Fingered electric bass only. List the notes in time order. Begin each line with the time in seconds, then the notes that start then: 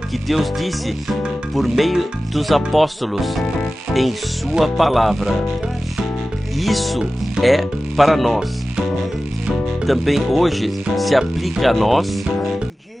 0.02 G1
0.73 D2
1.08 D2
1.43 D2
2.14 A1
2.49 A1
3.19 A1
3.36 A1
3.54 A1
3.89 A1
4.24 E1
4.59 B1
4.94 G1
5.28 G1
5.62 E1
5.98 B1
6.33 G1
6.68 G1
7.03 B1
7.38 F#2
7.73 D2
8.08 D2
8.43 B1
8.78 F#2
9.13 D2
9.31 A1
9.49 F#1
9.65 E1
9.82 E2
10.17 B1
10.52 G2
10.87 G2
11.22 E2
11.58 B1
11.92 G2
12.27 G2
12.62 B1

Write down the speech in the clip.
que Deus disse por meio dos apóstolos em Sua palavra. Isso é para nós. Também hoje se aplica a nós.